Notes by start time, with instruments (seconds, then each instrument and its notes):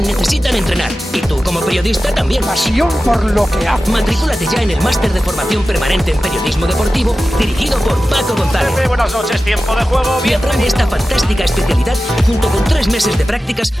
Already playing: string section E3 G3 B3 B4, ambient pad D5
0.04 wobble bass E1, open hi-hat, tambourine, shaker
0.18 closed hi-hat, shaker
0.28 kick, closed hi-hat, tambourine, shaker
0.42 closed hi-hat, tambourine
0.52 wobble bass E1, snare, open hi-hat, shaker
0.66 kick, tambourine, shaker
0.75 snare, closed hi-hat, open hi-hat, shaker
0.89 snare, closed hi-hat
0.99 open hi-hat, tambourine, shaker
1.14 snare, closed hi-hat, shaker
1.23 wobble bass E1, string section A4, kick, closed hi-hat, tambourine, shaker
1.38 closed hi-hat
1.47 open hi-hat, tambourine, shaker
1.61 synth stab E4 G4 B4, soft synth lead A4, shaker
1.70 kick, snare, tambourine, shaker
1.85 closed hi-hat
1.94 wobble bass E1, snare, open hi-hat, tambourine, shaker
2.09 closed hi-hat, shaker
2.18 wobble bass E1, kick, closed hi-hat, tambourine, shaker
2.33 closed hi-hat
2.41 synth stab E4 G4 B4, ambient pad A4, snare, open hi-hat, tambourine, shaker
2.56 snare, closed hi-hat, shaker
2.65 wobble bass E1, kick, snare, closed hi-hat, tambourine, shaker
2.80 wobble bass D2, synth stab E4 G4 B4, closed hi-hat
2.90 open hi-hat, tambourine, shaker
3.04 wobble bass E1, soft synth lead G4, closed hi-hat, shaker
3.14 kick, closed hi-hat, tambourine, shaker
3.28 wobble bass E1, closed hi-hat
3.37 kick, open hi-hat, tambourine, shaker
3.52 wobble bass E1, synth stab E4 G4 B4, soft synth lead G4, closed hi-hat, shaker
3.61 kick, snare, closed hi-hat, tambourine, shaker
3.76 closed hi-hat
3.85 wobble bass E1, open hi-hat, tambourine, shaker
3.99 closed hi-hat, shaker
4.08 synth stab E4 G4 B4, kick, closed hi-hat, tambourine, shaker
4.23 closed hi-hat
4.33 open hi-hat, tambourine, shaker
4.47 synth stab E4 G4 B4, closed hi-hat, shaker
4.56 wobble bass D2, kick, snare, closed hi-hat, open hi-hat, shaker
4.71 wobble bass D2, closed hi-hat
4.80 synth stab E4 G4 D5, open hi-hat, tambourine, shaker
4.95 wobble bass G1, synth stab E4 G4 B4, closed hi-hat, shaker
5.04 wobble bass E1, kick, closed hi-hat, tambourine, shaker
5.19 closed hi-hat
5.28 open hi-hat, tambourine, shaker
5.42 synth stab E4 G4 B4, soft synth lead A4, shaker
5.51 kick, snare, tambourine, shaker
5.66 closed hi-hat
5.75 wobble bass E1, soft synth lead G4, snare, open hi-hat, tambourine, shaker
5.90 closed hi-hat, shaker
5.99 wobble bass E1, kick, closed hi-hat, tambourine, shaker
6.14 closed hi-hat
6.23 synth stab E4 G4 B4, snare, open hi-hat, tambourine, shaker
6.38 snare, closed hi-hat, shaker
6.47 wobble bass E1, kick, snare, closed hi-hat, tambourine, shaker
6.61 wobble bass D2, synth stab E4 G4 B4, closed hi-hat
6.71 open hi-hat, tambourine, shaker
6.85 wobble bass E1, closed hi-hat, shaker
6.95 kick, closed hi-hat, tambourine, shaker
7.09 wobble bass E1, closed hi-hat
7.18 soft synth lead E4, kick, open hi-hat, tambourine, shaker
7.33 wobble bass E1, synth stab E4 G4 B4, closed hi-hat, shaker
7.42 kick, snare, closed hi-hat, tambourine, shaker
7.57 closed hi-hat
7.66 wobble bass E1, open hi-hat, tambourine, shaker
7.80 closed hi-hat, shaker
7.90 synth stab E4 G4 B4, kick, closed hi-hat, tambourine, shaker
8.04 closed hi-hat
8.14 synth stab E4 G4 B4, open hi-hat, tambourine, shaker
8.28 closed hi-hat, shaker
8.37 kick, snare, closed hi-hat, open hi-hat, shaker
8.52 closed hi-hat
8.61 wobble bass E2, synth stab E4 G4 B4, open hi-hat, tambourine, shaker
8.76 closed hi-hat, shaker
8.85 wobble bass E1, string section G4, kick, closed hi-hat, tambourine, shaker
8.99 closed hi-hat
9.09 open hi-hat, tambourine, shaker
9.23 synth stab E4 G4 B4, soft synth lead A4, shaker
9.32 kick, snare, closed hi-hat, tambourine, shaker
9.47 closed hi-hat
9.56 wobble bass E1, snare, open hi-hat, tambourine, shaker
9.71 closed hi-hat, shaker
9.80 wobble bass E1, kick, closed hi-hat, tambourine, shaker
9.95 closed hi-hat
10.03 synth stab E4 G4 B4, snare, open hi-hat, tambourine, shaker
10.19 snare, closed hi-hat, shaker
10.28 wobble bass E1, kick, snare, closed hi-hat, tambourine, shaker
10.42 wobble bass D2, synth stab E4 G4 B4, closed hi-hat
10.52 open hi-hat, tambourine, shaker
10.66 wobble bass E1, soft synth lead G4, closed hi-hat, shaker
10.75 soft synth lead G4, kick, closed hi-hat, tambourine, shaker
10.90 wobble bass E1, closed hi-hat
10.99 kick, open hi-hat, tambourine, shaker
11.14 wobble bass E1, synth stab E4 G4 B4, soft synth lead G4, closed hi-hat, shaker
11.22 kick, snare, closed hi-hat, tambourine, shaker
11.38 closed hi-hat
11.47 wobble bass E1, open hi-hat, tambourine, shaker
11.61 closed hi-hat, shaker
11.71 synth stab E4 G4 B4, kick, closed hi-hat, tambourine, shaker
11.85 closed hi-hat
11.94 open hi-hat, tambourine, shaker
12.09 synth stab E4 G4 B4, closed hi-hat, shaker
12.18 wobble bass D2, kick, snare, closed hi-hat, open hi-hat, shaker
12.33 wobble bass D2, closed hi-hat
12.42 synth stab E4 G4 D5, open hi-hat, tambourine, shaker
12.57 wobble bass G1, synth stab E4 G4 B4, closed hi-hat, shaker
12.66 wobble bass E1, kick, closed hi-hat, tambourine, shaker
12.80 closed hi-hat
12.90 open hi-hat, tambourine, shaker
13.04 synth stab E4 G4 B4, soft synth lead A4, shaker
13.13 kick, snare, closed hi-hat, tambourine, shaker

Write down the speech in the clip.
necesitan entrenar. Y tú, como periodista, también. Pasión por lo que haces. Matricúlate ya en el máster de formación permanente en periodismo deportivo dirigido por Paco González. Pepe, buenas noches, tiempo de juego. Y aprende esta fantástica especialidad junto con tres meses de prácticas